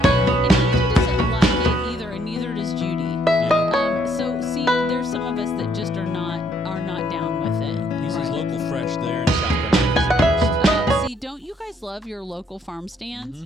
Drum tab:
CC |--------|--------|--------|--------|
SD |--o---o-|--------|--------|--------|
FT |oo-ooo-o|--------|--------|--------|
BD |o-o-o-o-|--------|--------|--------|

CC |--------|x-------|
SD |--------|--o---o-|
FT |--------|oo-ooo-o|
BD |--------|o-o-o-o-|